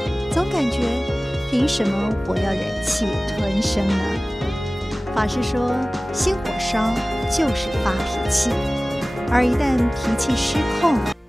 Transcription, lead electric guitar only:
0.07 0.31 G#4 medium
0.32 0.58 G#4 medium
0.58 2.07 C#5 medium
2.36 2.87 D#5 loud
2.88 3.35 D#5 medium
3.39 3.92 C5 medium
3.90 4.14 A#4 medium
4.16 4.41 G#4 medium
4.43 4.90 G#4 medium
6.46 6.96 F5 loud
6.97 7.45 F5 medium
7.48 7.96 C5 medium
8.00 8.23 F5 medium
8.26 8.51 D#5 medium
8.52 8.99 C#5 medium
10.30 10.55 G#4 medium
10.56 10.82 A#4 medium
10.81 10.88 F5 loud
11.06 11.12 D#5 medium

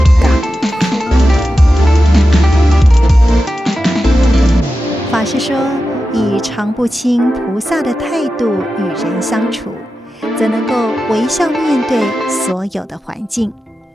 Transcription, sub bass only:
0.00 0.26 D2 loud
0.25 0.35 C2 loud
1.11 1.36 C2 loud
1.58 1.75 D2 loud
1.77 2.51 D2 loud
2.53 2.80 D2 medium
2.82 2.89 D2 loud
2.90 3.27 A#1 loud
3.28 3.38 A#1 loud
4.04 4.13 A#1 loud
4.15 4.32 A#1 loud
4.33 4.60 A#1 loud

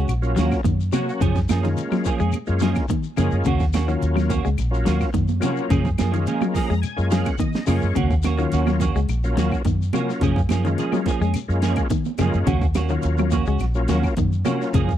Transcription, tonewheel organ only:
0.22 0.61 F#3 medium
0.22 0.61 A#3 medium
0.22 0.61 C#4 medium
0.22 0.61 F4 medium
0.92 1.21 F#3 medium
0.92 1.21 A#3 medium
0.92 1.21 C#4 medium
0.92 1.21 F#4 medium
1.63 2.10 G#3 medium
1.63 2.10 A#3 medium
1.63 2.10 C#4 medium
1.63 2.10 F4 medium
2.47 2.86 G#3 medium
2.47 2.86 A#3 medium
2.47 2.86 C#4 medium
2.47 2.86 F4 medium
3.17 3.45 G#3 medium
3.17 3.46 A#3 medium
3.17 3.46 C#4 medium
3.17 3.45 F4 medium
3.88 4.34 F#3 medium
3.88 4.34 A#3 medium
3.88 4.35 C#4 medium
3.88 4.35 F4 medium
4.71 5.10 F#3 medium
4.71 5.11 A#3 medium
4.71 5.10 C#4 medium
4.71 5.10 F4 medium
5.40 5.70 F#3 medium
5.40 5.70 A#3 medium
5.40 5.70 C#4 medium
5.40 5.70 F4 loud
6.12 6.59 G#3 medium
6.12 6.59 A#3 medium
6.12 6.59 C#4 medium
6.12 6.59 F4 medium
6.54 6.81 A#5 medium
6.82 7.09 G#5 medium
6.97 7.36 G#3 medium
6.97 7.36 A#3 medium
6.97 7.36 C#4 medium
6.97 7.36 F4 medium
7.10 7.25 F5 medium
7.25 7.38 F#5 medium
7.39 7.65 D#5 medium
7.66 7.95 G#3 medium
7.66 7.96 A#3 medium
7.66 7.96 C#4 medium
7.66 7.96 F4 medium
7.66 7.94 C#5 medium
8.38 8.85 F#3 medium
8.38 8.85 A#3 medium
8.38 8.85 C#4 medium
8.38 8.85 F4 medium
9.24 9.62 F#3 medium
9.24 9.62 A#3 medium
9.24 9.62 C#4 medium
9.24 9.62 F4 medium
9.94 10.22 F#3 medium
9.94 10.22 A#3 medium
9.94 10.22 C#4 medium
9.94 10.22 F4 medium
10.64 11.11 G#3 medium
10.64 11.11 A#3 medium
10.64 11.11 C#4 medium
10.64 11.12 F4 medium
11.48 11.88 G#3 medium
11.48 11.88 A#3 medium
11.48 11.88 C#4 medium
11.48 11.88 F4 medium
12.18 12.47 G#3 medium
12.18 12.48 A#3 medium
12.18 12.48 C#4 medium
12.18 12.48 F4 loud
12.89 13.37 F#3 medium
12.89 13.37 A#3 medium
12.89 13.37 C#4 medium
12.89 13.37 F4 medium
13.75 14.14 F#3 medium
13.75 14.14 A#3 medium
13.75 14.14 C#4 medium
13.75 14.14 F4 medium
14.45 14.74 F#3 medium
14.45 14.74 A#3 medium
14.45 14.74 C#4 medium
14.45 14.74 F4 loud

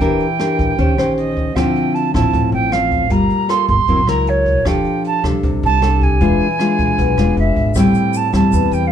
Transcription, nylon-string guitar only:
0.00 0.76 E3 medium
0.00 0.26 D4 medium
0.00 0.26 G4 medium
0.00 0.26 A#4 medium
0.39 0.77 D4 medium
0.39 0.77 G4 medium
0.39 0.77 A#4 medium
0.78 1.54 D#3 medium
0.78 0.95 C#4 medium
0.78 0.95 G4 soft
0.78 0.95 C5 medium
0.98 1.53 C#4 medium
0.98 1.53 G4 soft
0.98 1.53 C5 medium
1.56 2.31 D3 medium
1.56 2.11 F3 medium
1.56 2.11 C4 medium
1.56 2.11 E4 medium
2.14 2.69 F3 soft
2.14 2.69 C4 medium
2.14 2.69 E4 medium
2.33 3.09 A2 medium
2.72 3.09 F3 medium
2.72 3.09 C4 medium
3.10 3.86 G3 medium
3.10 3.46 A#3 medium
3.10 3.46 F4 medium
3.49 3.75 A#3 medium
3.49 3.75 F4 medium
3.49 3.75 A4 medium
3.88 4.64 F#3 soft
3.88 4.00 C4 medium
3.88 4.00 E4 medium
3.88 4.00 A#4 medium
4.08 4.63 E4 medium
4.08 4.63 A#4 medium
4.66 5.41 F3 medium
4.66 5.21 D4 medium
4.66 5.21 G4 medium
4.66 5.21 A4 medium
5.24 5.79 D4 soft
5.24 5.79 G4 soft
5.24 5.79 A4 medium
5.44 6.19 C3 soft
5.82 6.17 D4 medium
5.82 6.18 G4 medium
5.82 6.18 A4 medium
6.21 6.96 E3 medium
6.21 6.46 G#3 medium
6.21 6.46 D4 medium
6.21 6.46 F4 medium
6.60 7.15 G#3 medium
6.60 7.15 D4 medium
6.60 7.15 F4 medium
6.98 7.74 B2 medium
7.18 7.73 G#3 medium
7.18 7.73 D4 medium
7.18 7.73 F4 medium
7.76 8.51 A2 medium
7.76 8.31 G3 medium
7.76 8.31 C4 medium
7.76 8.31 E4 medium
8.32 8.88 G3 medium
8.32 8.88 C4 medium
8.32 8.88 E4 soft
8.53 8.91 E3 medium

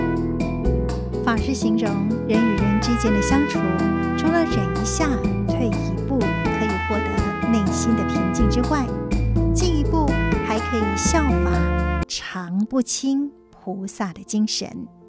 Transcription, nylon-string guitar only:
0.00 0.63 B2 medium
0.00 0.66 E3 medium
0.00 0.65 G#3 medium
0.00 0.64 B3 medium
0.00 0.62 F#4 medium
0.64 0.88 E3 soft
0.64 0.88 G#3 medium
0.64 0.88 B3 medium
0.64 0.87 F#4 medium
0.88 muted nylon-string guitar stroke medium
1.12 1.35 E3 soft
1.12 1.36 G#3 medium
1.12 1.36 B3 medium
1.12 1.35 F#4 medium
1.37 1.84 E3 soft
1.37 1.84 G#3 medium
1.37 1.85 B3 medium
1.37 1.85 F#4 medium
1.85 2.56 B2 medium
1.85 2.59 E3 medium
1.85 2.57 G#3 medium
1.85 2.57 C#4 medium
1.85 2.56 E4 medium
2.57 2.81 E3 soft
2.57 2.81 G#3 medium
2.57 2.81 C#4 medium
2.57 2.80 E4 medium
2.82 muted nylon-string guitar stroke medium
3.06 3.28 E3 soft
3.06 3.29 G#3 medium
3.06 3.29 C#4 medium
3.06 3.29 E4 medium
3.30 3.77 E3 soft
3.30 3.78 G#3 soft
3.30 3.78 C#4 medium
3.30 3.78 E4 soft
3.77 4.50 B2 medium
3.77 4.52 E3 medium
3.77 4.50 G3 medium
3.77 4.50 B3 medium
4.50 4.74 E3 medium
4.50 4.74 G3 medium
4.50 4.74 B3 medium
4.50 4.74 F#4 medium
4.74 muted nylon-string guitar stroke medium
4.99 5.21 E3 medium
4.99 5.22 G3 medium
4.99 5.23 B3 medium
4.99 5.22 F#4 medium
5.22 5.70 E3 medium
5.22 5.71 G3 soft
5.22 5.71 B3 medium
5.22 5.72 F#4 medium
5.71 6.68 E3 medium
5.71 6.45 G#3 medium
5.71 6.44 C#4 medium
5.71 6.43 E4 medium
6.44 6.68 G#3 medium
6.44 6.68 C#4 medium
6.44 6.68 E4 medium
6.69 muted nylon-string guitar stroke medium
6.92 7.17 G#3 medium
6.92 7.17 C#4 medium
6.92 7.16 E4 medium
7.17 7.65 E3 soft
7.17 7.65 G#3 soft
7.17 7.66 E4 soft
7.65 8.37 B2 medium
7.65 8.38 D3 medium
7.65 8.38 G#3 medium
7.65 8.38 B3 medium
7.65 8.37 E4 medium
8.38 8.62 D3 soft
8.38 8.62 G#3 medium
8.38 8.62 B3 medium
8.38 8.62 E4 medium
8.63 muted nylon-string guitar stroke medium
8.86 9.10 D3 soft
8.86 9.11 G#3 medium
8.86 9.11 B3 medium
8.86 9.10 E4 medium
9.11 9.59 D3 soft
9.11 9.59 G#3 soft
9.11 9.60 B3 soft
9.11 9.60 E4 soft
9.60 10.32 E3 medium
9.60 10.32 G#3 medium
9.60 10.32 C#4 medium
9.60 10.31 E4 medium
10.32 10.55 G#3 medium
10.32 10.56 C#4 medium
10.32 10.56 E4 medium
10.56 muted nylon-string guitar stroke medium
10.80 11.03 G#3 medium
10.80 11.04 C#4 medium
10.80 11.04 E4 medium
11.04 11.52 E3 soft
11.04 11.53 G#3 soft
11.04 11.53 C#4 medium
11.04 11.53 E4 soft
11.52 12.03 D3 medium
11.52 12.03 A3 medium
11.52 12.03 D4 medium
11.52 12.03 F4 medium

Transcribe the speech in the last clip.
法师形容人与人之间的相处。除了忍一下、退一步可以获得内心的平静之外，进一步还可以效法常不轻菩萨的精神。